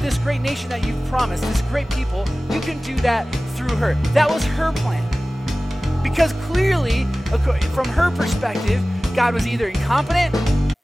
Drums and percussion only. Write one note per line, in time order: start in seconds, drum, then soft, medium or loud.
0.11 kick soft
0.11 ride medium
0.47 hi-hat pedal medium
0.47 ride medium
0.71 ride soft
0.83 kick soft
0.83 ride medium
1.19 hi-hat pedal medium
1.19 ride medium
1.42 snare medium
1.42 ride soft
1.55 kick soft
1.55 ride medium
1.91 hi-hat pedal medium
1.91 ride medium
2.26 kick soft
2.26 ride medium
2.50 snare medium
2.62 hi-hat pedal medium
2.62 ride medium
2.85 ride soft
2.97 kick soft
2.97 ride medium
3.33 kick soft
3.33 hi-hat pedal medium
3.33 ride medium
3.68 kick soft
3.68 ride medium
4.04 kick soft
4.04 hi-hat pedal soft
4.04 ride medium
4.17 snare soft
4.29 snare soft
4.29 ride soft
4.40 kick soft
4.40 ride medium
4.76 kick soft
4.76 hi-hat pedal medium
4.76 ride medium
5.12 kick soft
5.12 ride medium
5.47 kick soft
5.47 hi-hat pedal medium
5.47 ride medium
5.70 ride soft
5.83 kick soft
5.83 ride medium
6.19 kick soft
6.19 hi-hat pedal medium
6.19 ride medium
6.54 kick soft
6.54 ride medium
6.90 kick soft
6.90 hi-hat pedal medium
6.90 ride medium
7.14 ride soft
7.26 kick soft
7.26 ride medium
7.61 kick soft
7.61 hi-hat pedal soft
7.61 ride medium
7.84 ride medium
7.97 kick soft
8.20 snare medium
8.32 kick soft
8.32 hi-hat pedal medium
8.32 ride medium
8.55 snare soft
8.55 ride medium
8.67 kick soft
8.67 ride medium
9.03 kick soft
9.03 hi-hat pedal medium
9.03 ride medium
9.39 kick soft
9.39 ride medium
9.74 kick soft
9.74 hi-hat pedal medium
9.74 ride medium
9.98 ride medium
10.10 kick soft
10.10 ride medium
10.33 snare medium
10.46 kick soft
10.46 hi-hat pedal medium
10.46 ride medium
10.70 ride medium